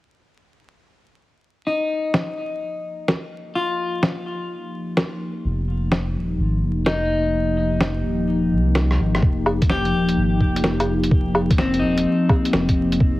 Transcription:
1.67 13.20 F3 medium
1.67 3.22 D#4 soft
1.89 13.20 D#4 medium
2.05 13.20 A#3 medium
2.14 snare medium
2.84 13.20 G4 medium
3.08 snare medium
3.55 5.11 F4 soft
4.03 snare loud
4.97 snare loud
5.45 6.14 F1 loud
5.92 snare loud
6.15 6.38 D#1 medium
6.39 6.64 G#1 medium
6.62 8.03 F1 medium
6.86 8.41 D#4 medium
6.86 snare loud
7.81 snare loud
8.05 8.53 D#1 medium
8.52 8.98 C2 loud
8.75 cross-stick medium
8.75 snare loud
8.91 cross-stick medium
8.99 9.21 G#1 loud
9.15 cross-stick medium
9.22 9.92 F1 loud
9.22 kick loud
9.46 low woodblock medium
9.62 kick medium
9.62 closed hi-hat medium
9.70 11.25 G4 medium
9.70 snare loud
9.85 closed hi-hat soft
9.94 10.16 D#1 medium
10.09 closed hi-hat medium
10.17 10.42 G#1 medium
10.41 11.81 F1 medium
10.41 kick medium
10.56 closed hi-hat medium
10.64 snare loud
10.80 closed hi-hat soft
10.80 low woodblock medium
11.03 closed hi-hat medium
11.11 kick loud
11.35 low woodblock medium
11.51 kick loud
11.51 closed hi-hat medium
11.58 13.14 C4 medium
11.58 snare loud
11.74 closed hi-hat soft
11.79 12.05 D#1 medium
11.79 13.20 D#4 medium
11.98 closed hi-hat medium
12.29 kick loud
12.29 low woodblock medium
12.45 closed hi-hat medium
12.53 12.99 F1 loud
12.53 snare loud
12.69 kick medium
12.69 closed hi-hat soft
12.92 closed hi-hat medium
13.00 13.20 F1 loud
13.00 kick loud

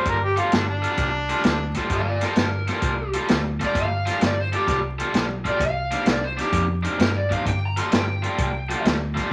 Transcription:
0.00 0.15 G3 medium
0.00 0.15 A#3 medium
0.00 0.15 F4 medium
0.00 0.14 A4 medium
0.05 0.38 G1 medium
0.05 0.22 A#4 medium
0.05 kick loud
0.05 closed hi-hat medium
0.24 0.40 G4 medium
0.36 0.62 G3 medium
0.36 0.61 A#3 medium
0.36 0.61 F4 medium
0.36 0.55 F4 medium
0.36 0.61 A4 medium
0.36 closed hi-hat medium
0.52 0.84 G1 medium
0.52 0.68 D4 medium
0.52 snare loud
0.52 closed hi-hat medium
0.69 1.80 D4 medium
0.82 1.07 G3 medium
0.82 1.07 A#3 medium
0.82 1.07 F4 medium
0.82 1.07 A4 medium
0.82 closed hi-hat medium
0.97 1.30 C2 medium
0.97 kick loud
0.97 closed hi-hat medium
1.29 1.54 G3 medium
1.29 1.54 A#3 medium
1.29 1.53 F4 medium
1.29 1.54 A4 medium
1.29 closed hi-hat medium
1.44 1.77 D2 medium
1.44 snare loud
1.44 closed hi-hat medium
1.74 2.00 G3 medium
1.74 2.00 A#3 medium
1.74 2.00 F4 medium
1.74 2.00 A4 medium
1.74 kick medium
1.74 snare soft
1.74 closed hi-hat medium
1.90 2.23 G1 medium
1.90 2.07 A4 medium
1.90 2.07 F5 medium
1.90 kick loud
1.90 closed hi-hat medium
2.07 2.22 F4 medium
2.07 2.22 D5 medium
2.21 2.46 G3 medium
2.21 2.46 A#3 medium
2.21 2.46 F4 medium
2.21 2.46 A4 loud
2.21 3.12 A#4 medium
2.21 snare soft
2.21 closed hi-hat medium
2.36 2.69 G1 medium
2.36 snare loud
2.36 closed hi-hat medium
2.67 2.93 G3 medium
2.67 2.92 A#3 medium
2.67 2.93 F4 medium
2.67 2.92 A4 medium
2.67 snare soft
2.67 closed hi-hat medium
2.82 3.15 C2 medium
2.82 kick loud
2.82 closed hi-hat medium
3.13 3.39 G3 medium
3.13 3.39 A#3 medium
3.13 3.38 F4 medium
3.13 3.38 A4 medium
3.13 closed hi-hat medium
3.28 3.62 D2 medium
3.28 snare loud
3.28 closed hi-hat medium
3.60 3.85 G3 medium
3.60 3.85 A#3 medium
3.60 3.85 F4 medium
3.60 3.84 A4 medium
3.60 kick medium
3.60 snare soft
3.60 closed hi-hat medium
3.65 3.77 D5 medium
3.75 4.08 G1 medium
3.75 kick loud
3.75 closed hi-hat medium
3.79 4.22 F5 medium
4.06 4.31 G3 medium
4.06 4.31 A#3 medium
4.06 4.31 F4 medium
4.06 4.30 A4 medium
4.06 snare soft
4.06 closed hi-hat medium
4.21 4.54 G1 medium
4.21 4.38 D5 medium
4.21 snare loud
4.21 closed hi-hat medium
4.40 4.54 C5 medium
4.52 4.78 G3 medium
4.52 4.77 A#3 medium
4.52 4.77 F4 medium
4.52 4.79 G4 medium
4.52 4.77 A4 medium
4.52 closed hi-hat medium
4.67 5.00 C2 medium
4.67 kick loud
4.67 snare soft
4.67 closed hi-hat medium
4.99 5.24 G3 medium
4.99 5.24 A#3 medium
4.99 5.24 F4 medium
4.99 5.23 A4 medium
4.99 closed hi-hat medium
5.14 5.46 B1 medium
5.14 snare medium
5.14 closed hi-hat medium
5.45 5.61 G3 medium
5.45 5.61 A#3 medium
5.45 5.60 F4 medium
5.45 5.60 A4 medium
5.45 5.61 D5 medium
5.45 kick medium
5.45 closed hi-hat medium
5.59 5.92 C2 medium
5.59 6.07 F5 medium
5.59 kick loud
5.59 closed hi-hat medium
5.91 6.16 C3 medium
5.91 6.16 D#3 medium
5.91 6.16 A#3 medium
5.91 6.16 D4 medium
5.91 closed hi-hat medium
6.06 6.39 C2 medium
6.06 snare loud
6.06 closed hi-hat medium
6.10 6.23 D5 medium
6.24 6.38 C5 medium
6.37 6.63 C3 medium
6.37 6.62 D#3 medium
6.37 6.63 A#3 medium
6.37 6.62 D4 medium
6.37 6.64 G4 medium
6.37 snare soft
6.37 closed hi-hat medium
6.52 6.85 F2 medium
6.52 kick loud
6.52 closed hi-hat medium
6.83 7.09 C3 medium
6.83 7.08 D#3 medium
6.83 7.08 A#3 medium
6.83 7.08 D4 medium
6.83 closed hi-hat medium
6.99 7.32 G2 medium
6.99 7.15 A#4 medium
6.99 snare loud
6.99 closed hi-hat medium
7.16 7.31 D5 medium
7.29 7.46 C3 medium
7.29 7.46 D#3 medium
7.29 7.46 A#3 medium
7.29 7.45 D4 medium
7.29 7.46 F5 medium
7.29 kick medium
7.29 closed hi-hat medium
7.45 7.78 G1 medium
7.45 7.62 G5 medium
7.45 kick loud
7.45 closed hi-hat medium
7.65 7.79 A#5 medium
7.77 8.02 G3 medium
7.77 8.02 A#3 medium
7.77 8.02 F4 medium
7.77 8.01 A4 medium
7.77 7.93 C6 medium
7.77 closed hi-hat medium
7.92 8.25 G1 medium
7.92 8.84 G5 medium
7.92 snare loud
7.92 closed hi-hat medium
8.22 8.48 G3 medium
8.22 8.48 A#3 medium
8.22 8.47 F4 medium
8.22 8.47 A4 medium
8.22 closed hi-hat medium
8.38 8.71 C2 medium
8.38 kick loud
8.38 closed hi-hat medium
8.69 8.94 G3 medium
8.69 8.94 A#3 medium
8.69 8.94 F4 medium
8.69 8.94 A4 medium
8.69 closed hi-hat medium
8.84 9.17 D2 medium
8.84 snare loud
8.84 closed hi-hat medium
9.14 9.32 G3 medium
9.14 9.32 A#3 medium
9.14 9.32 F4 medium
9.14 9.32 A4 medium
9.14 kick medium
9.14 snare soft
9.14 closed hi-hat medium

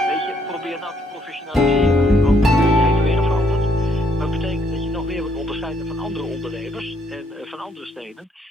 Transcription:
0.00 2.41 G5 medium
1.54 1.79 E1 medium
1.54 2.36 A#2 medium
1.54 2.39 F3 medium
1.54 2.40 C4 medium
1.54 2.40 D4 medium
1.54 2.40 G#4 medium
1.82 2.07 F1 medium
2.10 2.25 G1 medium
2.28 2.42 G#1 medium
2.42 7.12 A1 medium
2.42 7.15 A2 medium
2.42 7.14 A5 medium
2.47 7.20 E3 medium
2.52 7.25 C#4 medium
2.58 7.31 E4 medium
2.62 7.35 G4 medium

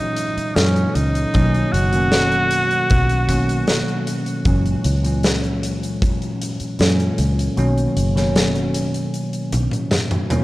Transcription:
0.00 0.56 A#2 medium
0.00 0.56 E3 medium
0.00 0.57 F#3 medium
0.00 0.57 G#3 medium
0.00 0.57 C#4 medium
0.00 0.57 D#4 medium
0.16 closed hi-hat medium
0.37 muted fingered electric bass stroke soft
0.37 closed hi-hat medium
0.55 0.85 F#2 medium
0.55 1.29 A#2 medium
0.55 1.30 E3 medium
0.55 1.30 F#3 medium
0.55 1.30 G#3 medium
0.55 0.96 C#4 medium
0.55 1.30 C#4 medium
0.55 snare loud
0.55 closed hi-hat medium
0.76 closed hi-hat soft
0.95 1.24 C#2 medium
0.95 1.74 D#4 loud
0.95 closed hi-hat medium
1.15 closed hi-hat medium
1.33 1.64 B1 medium
1.33 1.88 B2 medium
1.33 1.88 D#3 medium
1.33 1.88 F#3 medium
1.33 1.88 A#3 medium
1.33 1.89 C#4 loud
1.33 kick loud
1.33 closed hi-hat medium
1.54 closed hi-hat soft
1.72 2.82 F#1 medium
1.72 4.07 F#4 loud
1.72 closed hi-hat medium
1.92 3.24 B2 medium
1.92 3.24 D#3 medium
1.92 3.25 F#3 medium
1.92 3.25 A#3 medium
1.92 3.25 C#4 medium
1.92 closed hi-hat medium
2.12 snare loud
2.12 closed hi-hat medium
2.32 closed hi-hat soft
2.51 closed hi-hat loud
2.71 closed hi-hat medium
2.90 3.68 B1 loud
2.90 kick loud
2.90 closed hi-hat medium
3.09 closed hi-hat soft
3.29 3.45 B2 medium
3.29 3.45 D#3 medium
3.29 3.45 F#3 medium
3.29 3.45 A#3 medium
3.29 3.45 C#4 loud
3.29 kick medium
3.29 closed hi-hat loud
3.49 closed hi-hat medium
3.67 3.83 F#1 medium
3.67 snare loud
3.67 closed hi-hat medium
3.88 closed hi-hat soft
4.07 closed hi-hat medium
4.26 closed hi-hat medium
4.45 4.75 F#1 medium
4.45 5.00 A#2 medium
4.45 5.00 E3 medium
4.45 5.00 F#3 medium
4.45 5.00 G#3 medium
4.45 5.00 C#4 medium
4.45 kick loud
4.45 closed hi-hat medium
4.66 closed hi-hat soft
4.84 6.33 C#2 loud
4.84 closed hi-hat loud
5.03 6.74 A#2 medium
5.03 6.75 E3 medium
5.03 6.75 F#3 medium
5.03 6.76 G#3 medium
5.03 6.76 C#4 medium
5.03 closed hi-hat medium
5.23 snare loud
5.23 closed hi-hat medium
5.44 closed hi-hat soft
5.63 closed hi-hat medium
5.83 closed hi-hat medium
6.02 kick loud
6.02 closed hi-hat medium
6.22 closed hi-hat soft
6.42 closed hi-hat medium
6.60 muted fingered electric bass stroke soft
6.60 closed hi-hat medium
6.79 7.09 F#2 medium
6.79 7.53 A#2 medium
6.79 7.53 E3 medium
6.79 7.53 F#3 medium
6.79 7.53 G#3 medium
6.79 7.53 C#4 loud
6.79 snare loud
6.79 closed hi-hat medium
7.00 closed hi-hat soft
7.18 7.48 C#2 medium
7.18 closed hi-hat loud
7.39 closed hi-hat medium
7.57 7.87 B1 loud
7.57 8.11 B2 loud
7.57 8.11 D#3 medium
7.57 8.12 F#3 medium
7.57 8.12 A#3 medium
7.57 8.12 C#4 loud
7.57 closed hi-hat medium
7.78 closed hi-hat soft
7.96 9.06 F#1 medium
7.96 closed hi-hat medium
8.15 9.47 B2 medium
8.15 9.47 D#3 medium
8.15 9.48 F#3 medium
8.15 9.48 A#3 medium
8.15 9.49 C#4 loud
8.15 snare soft
8.15 closed hi-hat medium
8.36 snare loud
8.36 closed hi-hat medium
8.55 closed hi-hat soft
8.74 closed hi-hat loud
8.94 closed hi-hat medium
9.14 closed hi-hat medium
9.33 closed hi-hat soft
9.52 9.67 B1 medium
9.52 closed hi-hat loud
9.52 high tom medium
9.71 closed hi-hat medium
9.71 high tom medium
9.91 snare loud
9.91 closed hi-hat medium
9.91 mid tom medium
10.11 closed hi-hat soft
10.11 mid tom medium
10.30 10.44 B2 medium
10.30 10.44 D#3 medium
10.30 10.44 F#3 medium
10.30 10.44 A#3 medium
10.30 10.44 C#4 loud
10.30 closed hi-hat medium
10.30 mid tom medium

